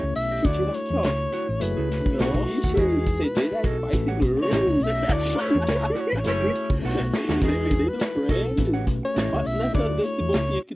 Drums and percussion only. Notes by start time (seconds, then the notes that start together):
0.15 open hi-hat
0.45 kick, closed hi-hat
0.74 closed hi-hat
1.03 snare, closed hi-hat
1.32 closed hi-hat
1.61 closed hi-hat
1.92 snare, closed hi-hat
2.06 kick
2.19 snare, closed hi-hat
2.34 kick
2.47 open hi-hat
2.64 kick
2.77 kick, closed hi-hat
3.06 kick, closed hi-hat
3.35 snare, closed hi-hat
3.64 kick, closed hi-hat
3.92 kick, closed hi-hat
4.22 kick, closed hi-hat
4.51 snare, closed hi-hat
4.80 open hi-hat
5.09 kick, closed hi-hat
5.38 closed hi-hat
5.67 snare, closed hi-hat
5.96 closed hi-hat
6.24 closed hi-hat
6.55 closed hi-hat
6.70 kick
7.13 snare
7.29 snare
7.41 kick, closed hi-hat
7.71 kick, closed hi-hat
8.00 snare, closed hi-hat
8.29 kick, closed hi-hat
8.57 kick, closed hi-hat
8.87 kick, closed hi-hat
9.16 snare, closed hi-hat
9.45 open hi-hat
9.74 kick, closed hi-hat
10.04 closed hi-hat
10.33 snare, closed hi-hat